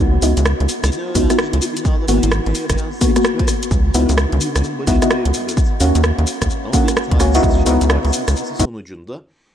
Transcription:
Already playing: B3 D#4 E4 F#4
0.00 C#2
0.22 C#2 B3 D#4 E4 F#4, open hi-hat, shaker
0.37 C#2, closed hi-hat, shaker
0.46 cross-stick, shaker
0.60 C#2, closed hi-hat
0.69 open hi-hat, shaker
0.84 C#2, cross-stick, closed hi-hat, shaker
0.92 shaker
1.15 C#2 B3 D#4 E4 F#4, kick, open hi-hat, shaker
1.30 B3 D#4 E4 F#4, cross-stick, closed hi-hat, shaker
1.39 cross-stick, shaker
1.53 C#2, closed hi-hat
1.62 open hi-hat, shaker
1.77 closed hi-hat, shaker
1.85 kick, shaker
2.08 G#1 A#3 B3 F#4, open hi-hat, shaker
2.23 G#1, closed hi-hat, shaker
2.32 cross-stick, shaker
2.46 G#1, closed hi-hat
2.55 open hi-hat, shaker
2.70 G#1, kick, cross-stick, closed hi-hat, shaker
2.78 shaker
3.01 A#3 B3 F#4, kick, open hi-hat, shaker
3.16 A#3 B3 F#4, cross-stick, closed hi-hat, shaker
3.25 cross-stick, shaker
3.39 kick, closed hi-hat
3.48 cross-stick, open hi-hat, shaker
3.63 closed hi-hat, shaker
3.71 C#2, kick, shaker
3.94 C#2 B3 D#4 E4 F#4, open hi-hat, shaker
4.09 C#2, closed hi-hat, shaker
4.18 cross-stick, shaker
4.32 C#2, closed hi-hat
4.41 open hi-hat, shaker
4.56 C#2, cross-stick, closed hi-hat, shaker
4.64 shaker
4.87 C#2 B3 D#4 E4 F#4, kick, open hi-hat, shaker
5.02 B3 D#4 E4 F#4, cross-stick, closed hi-hat, shaker
5.11 cross-stick, shaker
5.25 C#2, closed hi-hat
5.34 open hi-hat, shaker
5.49 closed hi-hat, shaker
5.57 kick, shaker
5.80 D#2 A#3 C#4 F#4, open hi-hat, shaker
5.95 D#2, closed hi-hat, shaker
6.04 cross-stick, shaker
6.18 D#2, closed hi-hat
6.27 open hi-hat, shaker
6.42 D#2, kick, cross-stick, closed hi-hat, shaker
6.50 shaker
6.73 A#3 C#4 F#4, kick, open hi-hat, shaker
6.88 cross-stick, closed hi-hat, shaker
6.97 cross-stick, shaker
7.11 D#2, kick, closed hi-hat
7.20 C#2 A#3 C#4 F#4, cross-stick, open hi-hat, shaker
7.35 B3 D#4 E4 F#4, closed hi-hat, shaker
7.43 C#2, kick, shaker
7.66 C#2 B3 D#4 E4 F#4, open hi-hat, shaker
7.81 C#2, closed hi-hat, shaker
7.90 cross-stick, shaker
8.05 C#2, closed hi-hat
8.13 open hi-hat, shaker
8.28 C#2, cross-stick, closed hi-hat, shaker
8.36 shaker
8.59 C#2 B3 D#4 E4 F#4, kick, open hi-hat, shaker

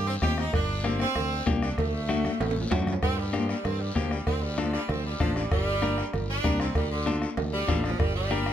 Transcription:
Already playing: G2
0.07 C4
0.22 D#2 C4 D#4 G4, bombo low, bombo rim, high conga, low timbale, short guiro
0.38 D#4, bombo rim, short guiro
0.53 G1 D4, bombo low, bombo rim, cowbell, high conga, long guiro
0.84 A#3 C4 D4 G4, bombo rim, high conga, short guiro
1.00 C4, bombo rim, short guiro
1.15 D2, bombo rim, cowbell, high conga, low conga, long guiro
1.46 C2 A#3 D4 G4, bombo low, bombo rim, high conga, low timbale, short guiro
1.62 D4, bombo rim, short guiro
1.78 D2 A3, bombo low, bombo rim, cowbell, high conga, low conga, long guiro
2.09 A3 D4 F#4, bombo rim, high conga, short guiro
2.25 bombo rim, high conga, short guiro
2.40 A1, bombo rim, cowbell, high conga, high timbale, long guiro
2.51 high timbale
2.56 high conga
2.61 low timbale
2.71 F#2 A3 D4 F#4, bombo low, bombo rim, low timbale, short guiro
2.82 low timbale
2.87 bombo rim, low conga, short guiro
2.93 low timbale
3.02 G2 C4, bombo low, bombo rim, cowbell, high conga, long guiro
3.18 G3
3.33 F3 A#3 D4 G4, bombo rim, high conga, short guiro
3.49 G3, bombo rim, short guiro
3.65 G2 C4, bombo rim, cowbell, high conga, low conga, long guiro
3.80 G3
3.95 D2 F3 A#3 D4 G4, bombo low, bombo rim, high conga, low timbale, short guiro
4.11 G3, bombo rim, short guiro
4.27 D2 C4, bombo low, bombo rim, cowbell, high conga, long guiro
4.42 G3
4.58 F3 D4 F4 A4, bombo rim, high conga, short guiro
4.73 G3, bombo rim, short guiro
4.89 D2 C4, bombo rim, cowbell, high conga, low conga, long guiro
5.06 G3
5.20 A1 F3 D4 F4 A4, bombo low, bombo rim, high conga, low conga, short guiro
5.36 G3, bombo rim, short guiro
5.51 G1 G3, bombo low, bombo rim, cowbell, long guiro
5.82 D4 G4 A#4, bombo rim, high conga, short guiro
5.98 bombo rim, short guiro
6.13 G1, bombo rim, cowbell, high conga, low conga, long guiro
6.30 D4
6.44 C2 D4 G4 A#4, bombo low, bombo rim, high conga, short guiro
6.60 C4, bombo rim, short guiro
6.75 D2 G3, bombo low, bombo rim, cowbell, high conga, long guiro
6.91 D3
7.06 D4 F4 A4, bombo rim, high conga, short guiro
7.22 bombo rim, short guiro
7.37 D2, bombo rim, cowbell, high conga, low conga, high timbale, long guiro
7.53 G3
7.68 A1 D4 F4 A4, bombo low, bombo rim, high conga, low conga, low timbale, short guiro
7.84 F3, bombo rim, short guiro
7.90 low timbale
7.99 G1 G3, bombo low, bombo rim, cowbell, high conga, long guiro
8.15 G3
8.31 D4 G4 A#4, bombo rim, high conga, short guiro
8.46 bombo rim, short guiro

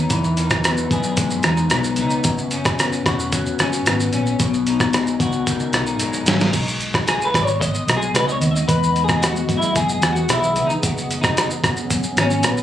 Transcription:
Already playing: B2 F#3 B3 D#4 G#4
0.10 E2 E3, kick, closed hi-hat, shaker
0.24 shaker
0.37 D#4, closed hi-hat, shaker
0.50 kick, cross-stick, shaker
0.64 B3, cross-stick, closed hi-hat, shaker
0.77 shaker
0.91 F#2 G#4, kick, closed hi-hat, shaker
1.03 shaker
1.17 G#3, kick, closed hi-hat, shaker
1.30 shaker
1.43 E2 D#4, cross-stick, closed hi-hat, shaker
1.57 shaker
1.70 B1 B3, cross-stick, closed hi-hat, shaker
1.84 shaker
1.96 C#2 D#4, closed hi-hat, shaker
2.10 shaker
2.24 F#1 F#2, kick, closed hi-hat, shaker
2.38 shaker
2.51 C#4, closed hi-hat, shaker
2.65 kick, cross-stick, shaker
2.79 B3, cross-stick, closed hi-hat, shaker
2.93 shaker
3.05 E1 F#4, kick, cross-stick, closed hi-hat, shaker
3.19 shaker
3.32 F#3, kick, closed hi-hat, shaker
3.46 shaker
3.59 F#1 C#4, cross-stick, closed hi-hat, shaker
3.73 shaker
3.86 G#1 B3, cross-stick, closed hi-hat, shaker
4.00 shaker
4.13 A#1 C#4, closed hi-hat, shaker
4.26 shaker
4.40 B1 B2, kick, closed hi-hat, shaker
4.54 shaker
4.67 D#4, closed hi-hat, shaker
4.80 kick, cross-stick, shaker
4.93 G#3, cross-stick, closed hi-hat, shaker
5.07 shaker
5.20 C#2 F#4, kick, closed hi-hat, shaker
5.32 shaker
5.47 D#3, kick, closed hi-hat, shaker
5.60 shaker
5.73 B1 D#4, cross-stick, closed hi-hat, shaker
5.87 shaker
5.99 F#1 G#3, closed hi-hat, shaker
6.13 shaker
6.26 G#1 C#4, snare, closed hi-hat, shaker
6.40 D#4, snare, shaker
6.53 B1 G#3 B3 D#5, kick, closed hi-hat, crash, shaker
6.68 shaker
6.81 closed hi-hat, shaker
6.94 kick, cross-stick, shaker
7.07 G#4, cross-stick, closed hi-hat, shaker
7.21 B4, shaker
7.34 G#1, kick, cross-stick, closed hi-hat, shaker
7.42 C#5
7.47 shaker
7.60 D#5, kick, closed hi-hat, shaker
7.74 shaker
7.87 B1, cross-stick, closed hi-hat, shaker
7.96 G#4
8.02 shaker
8.14 C#2 B4, cross-stick, closed hi-hat, shaker
8.28 D#5, shaker
8.32 C#5
8.40 D#2, closed hi-hat, shaker
8.51 D#5
8.56 shaker
8.68 E2 E3 G#4 B4, kick, closed hi-hat, shaker
8.83 shaker
8.96 closed hi-hat, shaker
9.04 G#4
9.08 kick, cross-stick, shaker
9.22 F#4, cross-stick, closed hi-hat, shaker
9.36 shaker
9.48 F#2, kick, closed hi-hat, shaker
9.57 E4
9.62 shaker
9.76 G#4, kick, closed hi-hat, shaker
9.89 shaker
10.01 E2, cross-stick, closed hi-hat, shaker
10.12 F#4, shaker
10.29 B1 E4, cross-stick, closed hi-hat, shaker
10.43 shaker
10.55 C#2, closed hi-hat, shaker
10.66 D#4, shaker
10.81 F#1 F#3 B3 C#4, kick, closed hi-hat, shaker
10.85 F#4
10.98 shaker
11.11 closed hi-hat, shaker
11.21 D#4, kick, cross-stick, shaker
11.37 cross-stick, closed hi-hat, shaker
11.50 shaker
11.64 E1, kick, cross-stick, closed hi-hat, shaker
11.76 shaker
11.90 kick, closed hi-hat, shaker
12.03 shaker
12.17 G#1 C#4, cross-stick, closed hi-hat, shaker
12.30 shaker
12.43 A#1 B3, cross-stick, closed hi-hat, shaker
12.57 shaker

